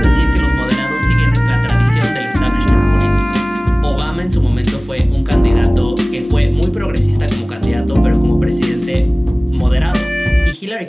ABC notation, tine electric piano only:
X:1
M:4/4
L:1/8
Q:"Swing 16ths" 1/4=91
K:Cdor
V:1 name="Tine electric piano"
[G,B,CDE]6- [G,B,CDE] [G,B,CDE] | [G,A,CDF]8 | [G,B,CEF]6- [G,B,CEF] [G,B,CEG] | [F,A,CDF]8 |]